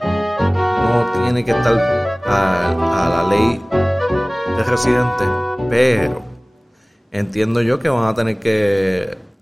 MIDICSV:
0, 0, Header, 1, 6, 480
1, 0, Start_track
1, 0, Key_signature, 2, "minor"
1, 0, Tempo, 370142
1, 519, Time_signature, 3, 2, 24, 8
1, 10540, End_track
2, 0, Start_track
2, 0, Title_t, "Bandoneon"
2, 0, Program_c, 0, 23
2, 11, Note_on_c, 0, 75, 109
2, 54, Note_on_c, 0, 68, 84
2, 469, Note_off_c, 0, 75, 0
2, 480, Note_on_c, 0, 73, 109
2, 492, Note_off_c, 0, 68, 0
2, 513, Note_on_c, 0, 70, 87
2, 596, Note_off_c, 0, 73, 0
2, 622, Note_off_c, 0, 70, 0
2, 712, Note_on_c, 0, 70, 110
2, 753, Note_on_c, 0, 66, 90
2, 1644, Note_off_c, 0, 70, 0
2, 1665, Note_off_c, 0, 66, 0
2, 1932, Note_on_c, 0, 79, 116
2, 1974, Note_on_c, 0, 74, 82
2, 2282, Note_off_c, 0, 79, 0
2, 2302, Note_on_c, 0, 78, 101
2, 2304, Note_off_c, 0, 74, 0
2, 2340, Note_on_c, 0, 74, 84
2, 2647, Note_off_c, 0, 78, 0
2, 2657, Note_on_c, 0, 76, 101
2, 2667, Note_off_c, 0, 74, 0
2, 2697, Note_on_c, 0, 73, 82
2, 2771, Note_off_c, 0, 76, 0
2, 2802, Note_off_c, 0, 73, 0
2, 2885, Note_on_c, 0, 74, 104
2, 2917, Note_on_c, 0, 71, 78
2, 3365, Note_off_c, 0, 71, 0
2, 3385, Note_on_c, 0, 71, 100
2, 3397, Note_off_c, 0, 74, 0
2, 3420, Note_on_c, 0, 67, 78
2, 3496, Note_off_c, 0, 71, 0
2, 3522, Note_off_c, 0, 67, 0
2, 3599, Note_on_c, 0, 67, 106
2, 3642, Note_on_c, 0, 64, 81
2, 4520, Note_off_c, 0, 67, 0
2, 4541, Note_off_c, 0, 64, 0
2, 4809, Note_on_c, 0, 76, 111
2, 4845, Note_on_c, 0, 73, 90
2, 5152, Note_off_c, 0, 76, 0
2, 5172, Note_off_c, 0, 73, 0
2, 5173, Note_on_c, 0, 74, 102
2, 5199, Note_on_c, 0, 71, 81
2, 5264, Note_off_c, 0, 74, 0
2, 5278, Note_off_c, 0, 71, 0
2, 5285, Note_on_c, 0, 73, 91
2, 5354, Note_on_c, 0, 74, 100
2, 5371, Note_off_c, 0, 73, 0
2, 5381, Note_on_c, 0, 71, 76
2, 5528, Note_off_c, 0, 74, 0
2, 5543, Note_off_c, 0, 71, 0
2, 5558, Note_on_c, 0, 73, 96
2, 5570, Note_on_c, 0, 70, 80
2, 6000, Note_off_c, 0, 73, 0
2, 6007, Note_off_c, 0, 70, 0
2, 6022, Note_on_c, 0, 71, 91
2, 6047, Note_on_c, 0, 66, 73
2, 7176, Note_off_c, 0, 71, 0
2, 7189, Note_off_c, 0, 66, 0
2, 10540, End_track
3, 0, Start_track
3, 0, Title_t, "Violin section"
3, 0, Program_c, 1, 48
3, 29, Note_on_c, 1, 68, 96
3, 479, Note_off_c, 1, 68, 0
3, 494, Note_on_c, 1, 70, 96
3, 607, Note_off_c, 1, 70, 0
3, 740, Note_on_c, 1, 66, 89
3, 1658, Note_off_c, 1, 66, 0
3, 1915, Note_on_c, 1, 74, 95
3, 2272, Note_off_c, 1, 74, 0
3, 2288, Note_on_c, 1, 74, 89
3, 2639, Note_off_c, 1, 74, 0
3, 2656, Note_on_c, 1, 73, 81
3, 2770, Note_off_c, 1, 73, 0
3, 2893, Note_on_c, 1, 71, 88
3, 3352, Note_off_c, 1, 71, 0
3, 3376, Note_on_c, 1, 67, 84
3, 3489, Note_off_c, 1, 67, 0
3, 3635, Note_on_c, 1, 64, 87
3, 4538, Note_off_c, 1, 64, 0
3, 4827, Note_on_c, 1, 73, 89
3, 5162, Note_off_c, 1, 73, 0
3, 5186, Note_on_c, 1, 71, 87
3, 5271, Note_off_c, 1, 71, 0
3, 5295, Note_on_c, 1, 70, 71
3, 5371, Note_off_c, 1, 70, 0
3, 5373, Note_on_c, 1, 71, 89
3, 5538, Note_off_c, 1, 71, 0
3, 5543, Note_on_c, 1, 70, 85
3, 5992, Note_off_c, 1, 70, 0
3, 6014, Note_on_c, 1, 66, 84
3, 7172, Note_off_c, 1, 66, 0
3, 10540, End_track
4, 0, Start_track
4, 0, Title_t, "String section"
4, 0, Program_c, 2, 48
4, 46, Note_on_c, 2, 56, 60
4, 49, Note_on_c, 2, 61, 54
4, 53, Note_on_c, 2, 65, 63
4, 245, Note_off_c, 2, 56, 0
4, 246, Note_off_c, 2, 61, 0
4, 248, Note_off_c, 2, 65, 0
4, 512, Note_on_c, 2, 58, 86
4, 518, Note_on_c, 2, 61, 79
4, 522, Note_on_c, 2, 66, 90
4, 716, Note_off_c, 2, 58, 0
4, 719, Note_off_c, 2, 61, 0
4, 721, Note_off_c, 2, 66, 0
4, 993, Note_on_c, 2, 58, 60
4, 996, Note_on_c, 2, 61, 56
4, 997, Note_on_c, 2, 66, 66
4, 1196, Note_off_c, 2, 58, 0
4, 1198, Note_off_c, 2, 61, 0
4, 1198, Note_off_c, 2, 66, 0
4, 1466, Note_on_c, 2, 58, 52
4, 1467, Note_on_c, 2, 61, 48
4, 1468, Note_on_c, 2, 66, 58
4, 1675, Note_off_c, 2, 58, 0
4, 1675, Note_off_c, 2, 61, 0
4, 1676, Note_off_c, 2, 66, 0
4, 1954, Note_on_c, 2, 59, 84
4, 1959, Note_on_c, 2, 62, 76
4, 1963, Note_on_c, 2, 66, 89
4, 2160, Note_off_c, 2, 59, 0
4, 2162, Note_off_c, 2, 62, 0
4, 2164, Note_off_c, 2, 66, 0
4, 2432, Note_on_c, 2, 59, 58
4, 2435, Note_on_c, 2, 62, 54
4, 2438, Note_on_c, 2, 66, 62
4, 2639, Note_off_c, 2, 59, 0
4, 2641, Note_off_c, 2, 62, 0
4, 2642, Note_off_c, 2, 66, 0
4, 2921, Note_on_c, 2, 59, 52
4, 2924, Note_on_c, 2, 62, 51
4, 2928, Note_on_c, 2, 66, 62
4, 3123, Note_off_c, 2, 59, 0
4, 3125, Note_off_c, 2, 62, 0
4, 3127, Note_off_c, 2, 66, 0
4, 3409, Note_on_c, 2, 59, 82
4, 3410, Note_on_c, 2, 64, 79
4, 3414, Note_on_c, 2, 67, 94
4, 3605, Note_off_c, 2, 59, 0
4, 3605, Note_off_c, 2, 64, 0
4, 3607, Note_off_c, 2, 67, 0
4, 3890, Note_on_c, 2, 59, 62
4, 3893, Note_on_c, 2, 64, 56
4, 3894, Note_on_c, 2, 67, 67
4, 4083, Note_off_c, 2, 59, 0
4, 4085, Note_off_c, 2, 64, 0
4, 4085, Note_off_c, 2, 67, 0
4, 4360, Note_on_c, 2, 59, 55
4, 4363, Note_on_c, 2, 67, 60
4, 4364, Note_on_c, 2, 64, 52
4, 4557, Note_off_c, 2, 59, 0
4, 4559, Note_off_c, 2, 64, 0
4, 4559, Note_off_c, 2, 67, 0
4, 4833, Note_on_c, 2, 58, 87
4, 4838, Note_on_c, 2, 61, 78
4, 4841, Note_on_c, 2, 66, 92
4, 5032, Note_off_c, 2, 58, 0
4, 5035, Note_off_c, 2, 61, 0
4, 5036, Note_off_c, 2, 66, 0
4, 5319, Note_on_c, 2, 58, 58
4, 5321, Note_on_c, 2, 61, 55
4, 5326, Note_on_c, 2, 66, 67
4, 5515, Note_off_c, 2, 58, 0
4, 5516, Note_off_c, 2, 61, 0
4, 5518, Note_off_c, 2, 66, 0
4, 5790, Note_on_c, 2, 58, 56
4, 5793, Note_on_c, 2, 66, 63
4, 5794, Note_on_c, 2, 61, 49
4, 5991, Note_off_c, 2, 58, 0
4, 5992, Note_off_c, 2, 66, 0
4, 5993, Note_off_c, 2, 61, 0
4, 6271, Note_on_c, 2, 59, 88
4, 6273, Note_on_c, 2, 62, 78
4, 6279, Note_on_c, 2, 66, 91
4, 6472, Note_off_c, 2, 59, 0
4, 6473, Note_off_c, 2, 62, 0
4, 6476, Note_off_c, 2, 66, 0
4, 6744, Note_on_c, 2, 59, 61
4, 6750, Note_on_c, 2, 62, 54
4, 6750, Note_on_c, 2, 66, 68
4, 6948, Note_off_c, 2, 59, 0
4, 6951, Note_off_c, 2, 62, 0
4, 6952, Note_off_c, 2, 66, 0
4, 7223, Note_on_c, 2, 59, 53
4, 7228, Note_on_c, 2, 62, 46
4, 7229, Note_on_c, 2, 66, 56
4, 7431, Note_off_c, 2, 59, 0
4, 7433, Note_off_c, 2, 62, 0
4, 7434, Note_off_c, 2, 66, 0
4, 7714, Note_on_c, 2, 62, 51
4, 7716, Note_on_c, 2, 59, 56
4, 7716, Note_on_c, 2, 66, 66
4, 7916, Note_off_c, 2, 62, 0
4, 7917, Note_off_c, 2, 59, 0
4, 7917, Note_off_c, 2, 66, 0
4, 10540, End_track
5, 0, Start_track
5, 0, Title_t, "Nylon-string guitar"
5, 0, Program_c, 3, 24
5, 29, Note_on_c, 3, 49, 83
5, 32, Note_on_c, 3, 53, 72
5, 36, Note_on_c, 3, 56, 79
5, 42, Note_on_c, 3, 65, 82
5, 43, Note_on_c, 3, 61, 87
5, 253, Note_off_c, 3, 49, 0
5, 255, Note_off_c, 3, 53, 0
5, 257, Note_off_c, 3, 56, 0
5, 260, Note_off_c, 3, 61, 0
5, 260, Note_off_c, 3, 65, 0
5, 508, Note_on_c, 3, 49, 96
5, 514, Note_on_c, 3, 54, 102
5, 515, Note_on_c, 3, 58, 103
5, 517, Note_on_c, 3, 61, 105
5, 523, Note_on_c, 3, 66, 110
5, 629, Note_off_c, 3, 49, 0
5, 632, Note_off_c, 3, 54, 0
5, 632, Note_off_c, 3, 58, 0
5, 633, Note_off_c, 3, 61, 0
5, 636, Note_off_c, 3, 66, 0
5, 986, Note_on_c, 3, 49, 69
5, 992, Note_on_c, 3, 54, 72
5, 995, Note_on_c, 3, 58, 84
5, 999, Note_on_c, 3, 61, 75
5, 1003, Note_on_c, 3, 66, 79
5, 1210, Note_off_c, 3, 49, 0
5, 1213, Note_off_c, 3, 54, 0
5, 1215, Note_off_c, 3, 58, 0
5, 1217, Note_off_c, 3, 61, 0
5, 1218, Note_off_c, 3, 66, 0
5, 1466, Note_on_c, 3, 49, 65
5, 1473, Note_on_c, 3, 54, 83
5, 1473, Note_on_c, 3, 58, 78
5, 1479, Note_on_c, 3, 61, 85
5, 1481, Note_on_c, 3, 66, 80
5, 1692, Note_off_c, 3, 49, 0
5, 1695, Note_off_c, 3, 58, 0
5, 1696, Note_off_c, 3, 54, 0
5, 1699, Note_off_c, 3, 61, 0
5, 1699, Note_off_c, 3, 66, 0
5, 1948, Note_on_c, 3, 47, 85
5, 1948, Note_on_c, 3, 50, 106
5, 1951, Note_on_c, 3, 59, 103
5, 1955, Note_on_c, 3, 62, 108
5, 1957, Note_on_c, 3, 66, 91
5, 2071, Note_off_c, 3, 47, 0
5, 2071, Note_off_c, 3, 50, 0
5, 2072, Note_off_c, 3, 59, 0
5, 2074, Note_off_c, 3, 62, 0
5, 2075, Note_off_c, 3, 66, 0
5, 2439, Note_on_c, 3, 47, 73
5, 2442, Note_on_c, 3, 50, 75
5, 2442, Note_on_c, 3, 59, 81
5, 2444, Note_on_c, 3, 62, 72
5, 2453, Note_on_c, 3, 66, 79
5, 2660, Note_off_c, 3, 47, 0
5, 2662, Note_off_c, 3, 50, 0
5, 2662, Note_off_c, 3, 59, 0
5, 2662, Note_off_c, 3, 62, 0
5, 2667, Note_off_c, 3, 66, 0
5, 2918, Note_on_c, 3, 47, 66
5, 2918, Note_on_c, 3, 50, 73
5, 2924, Note_on_c, 3, 59, 77
5, 2929, Note_on_c, 3, 62, 80
5, 2933, Note_on_c, 3, 66, 83
5, 3139, Note_off_c, 3, 47, 0
5, 3139, Note_off_c, 3, 50, 0
5, 3142, Note_off_c, 3, 59, 0
5, 3145, Note_off_c, 3, 62, 0
5, 3147, Note_off_c, 3, 66, 0
5, 3400, Note_on_c, 3, 47, 100
5, 3404, Note_on_c, 3, 59, 109
5, 3407, Note_on_c, 3, 52, 93
5, 3408, Note_on_c, 3, 55, 94
5, 3413, Note_on_c, 3, 64, 107
5, 3515, Note_off_c, 3, 47, 0
5, 3518, Note_off_c, 3, 59, 0
5, 3519, Note_off_c, 3, 52, 0
5, 3519, Note_off_c, 3, 55, 0
5, 3522, Note_off_c, 3, 64, 0
5, 3871, Note_on_c, 3, 47, 70
5, 3874, Note_on_c, 3, 52, 79
5, 3881, Note_on_c, 3, 55, 75
5, 3884, Note_on_c, 3, 64, 79
5, 3887, Note_on_c, 3, 59, 78
5, 4091, Note_off_c, 3, 47, 0
5, 4093, Note_off_c, 3, 52, 0
5, 4096, Note_off_c, 3, 55, 0
5, 4097, Note_off_c, 3, 64, 0
5, 4099, Note_off_c, 3, 59, 0
5, 4338, Note_on_c, 3, 47, 77
5, 4341, Note_on_c, 3, 52, 74
5, 4347, Note_on_c, 3, 59, 78
5, 4350, Note_on_c, 3, 64, 86
5, 4351, Note_on_c, 3, 55, 77
5, 4563, Note_off_c, 3, 47, 0
5, 4565, Note_off_c, 3, 52, 0
5, 4568, Note_off_c, 3, 59, 0
5, 4569, Note_off_c, 3, 64, 0
5, 4570, Note_off_c, 3, 55, 0
5, 4819, Note_on_c, 3, 54, 99
5, 4822, Note_on_c, 3, 49, 91
5, 4825, Note_on_c, 3, 58, 104
5, 4826, Note_on_c, 3, 66, 117
5, 4828, Note_on_c, 3, 61, 112
5, 4940, Note_off_c, 3, 54, 0
5, 4941, Note_off_c, 3, 49, 0
5, 4943, Note_off_c, 3, 58, 0
5, 4944, Note_off_c, 3, 61, 0
5, 4944, Note_off_c, 3, 66, 0
5, 5303, Note_on_c, 3, 58, 82
5, 5304, Note_on_c, 3, 49, 76
5, 5306, Note_on_c, 3, 54, 84
5, 5308, Note_on_c, 3, 61, 74
5, 5313, Note_on_c, 3, 66, 83
5, 5524, Note_off_c, 3, 58, 0
5, 5525, Note_off_c, 3, 49, 0
5, 5526, Note_off_c, 3, 54, 0
5, 5527, Note_off_c, 3, 61, 0
5, 5529, Note_off_c, 3, 66, 0
5, 5782, Note_on_c, 3, 49, 71
5, 5789, Note_on_c, 3, 54, 80
5, 5789, Note_on_c, 3, 58, 79
5, 5794, Note_on_c, 3, 61, 82
5, 5798, Note_on_c, 3, 66, 73
5, 6004, Note_off_c, 3, 49, 0
5, 6008, Note_off_c, 3, 54, 0
5, 6008, Note_off_c, 3, 58, 0
5, 6010, Note_off_c, 3, 61, 0
5, 6012, Note_off_c, 3, 66, 0
5, 6267, Note_on_c, 3, 47, 97
5, 6273, Note_on_c, 3, 50, 91
5, 6276, Note_on_c, 3, 59, 96
5, 6277, Note_on_c, 3, 62, 100
5, 6280, Note_on_c, 3, 66, 104
5, 6384, Note_off_c, 3, 47, 0
5, 6387, Note_off_c, 3, 50, 0
5, 6388, Note_off_c, 3, 59, 0
5, 6389, Note_off_c, 3, 62, 0
5, 6390, Note_off_c, 3, 66, 0
5, 6745, Note_on_c, 3, 47, 67
5, 6748, Note_on_c, 3, 59, 74
5, 6752, Note_on_c, 3, 50, 82
5, 6757, Note_on_c, 3, 62, 76
5, 6757, Note_on_c, 3, 66, 83
5, 6966, Note_off_c, 3, 47, 0
5, 6968, Note_off_c, 3, 59, 0
5, 6970, Note_off_c, 3, 50, 0
5, 6972, Note_off_c, 3, 62, 0
5, 6972, Note_off_c, 3, 66, 0
5, 7235, Note_on_c, 3, 47, 66
5, 7240, Note_on_c, 3, 50, 67
5, 7240, Note_on_c, 3, 59, 76
5, 7244, Note_on_c, 3, 62, 77
5, 7245, Note_on_c, 3, 66, 84
5, 7454, Note_off_c, 3, 47, 0
5, 7457, Note_off_c, 3, 50, 0
5, 7457, Note_off_c, 3, 59, 0
5, 7459, Note_off_c, 3, 62, 0
5, 7459, Note_off_c, 3, 66, 0
5, 7721, Note_on_c, 3, 47, 82
5, 7726, Note_on_c, 3, 50, 92
5, 7732, Note_on_c, 3, 59, 83
5, 7739, Note_on_c, 3, 62, 90
5, 7741, Note_on_c, 3, 66, 98
5, 7911, Note_off_c, 3, 47, 0
5, 7913, Note_off_c, 3, 50, 0
5, 7916, Note_off_c, 3, 59, 0
5, 7920, Note_off_c, 3, 62, 0
5, 7921, Note_off_c, 3, 66, 0
5, 10540, End_track
6, 0, Start_track
6, 0, Title_t, "Double bass"
6, 0, Program_c, 4, 43
6, 39, Note_on_c, 4, 41, 65
6, 241, Note_off_c, 4, 41, 0
6, 516, Note_on_c, 4, 30, 110
6, 718, Note_off_c, 4, 30, 0
6, 998, Note_on_c, 4, 37, 71
6, 1199, Note_off_c, 4, 37, 0
6, 1474, Note_on_c, 4, 30, 66
6, 1679, Note_off_c, 4, 30, 0
6, 1719, Note_on_c, 4, 33, 55
6, 1957, Note_off_c, 4, 33, 0
6, 1965, Note_on_c, 4, 35, 98
6, 2165, Note_off_c, 4, 35, 0
6, 2445, Note_on_c, 4, 30, 65
6, 2646, Note_off_c, 4, 30, 0
6, 2924, Note_on_c, 4, 35, 68
6, 3125, Note_off_c, 4, 35, 0
6, 3167, Note_on_c, 4, 38, 57
6, 3403, Note_off_c, 4, 38, 0
6, 3410, Note_on_c, 4, 40, 102
6, 3605, Note_off_c, 4, 40, 0
6, 3889, Note_on_c, 4, 35, 71
6, 4083, Note_off_c, 4, 35, 0
6, 4367, Note_on_c, 4, 40, 69
6, 4560, Note_off_c, 4, 40, 0
6, 4833, Note_on_c, 4, 30, 105
6, 5032, Note_off_c, 4, 30, 0
6, 5309, Note_on_c, 4, 37, 74
6, 5510, Note_off_c, 4, 37, 0
6, 5790, Note_on_c, 4, 30, 68
6, 5991, Note_off_c, 4, 30, 0
6, 6263, Note_on_c, 4, 35, 102
6, 6468, Note_off_c, 4, 35, 0
6, 6749, Note_on_c, 4, 30, 62
6, 6951, Note_off_c, 4, 30, 0
6, 7239, Note_on_c, 4, 35, 61
6, 7438, Note_off_c, 4, 35, 0
6, 7724, Note_on_c, 4, 35, 61
6, 7921, Note_off_c, 4, 35, 0
6, 10540, End_track
0, 0, End_of_file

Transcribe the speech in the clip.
no tiene que estar a, a la ley de residentes, pero entiendo yo que van a tener que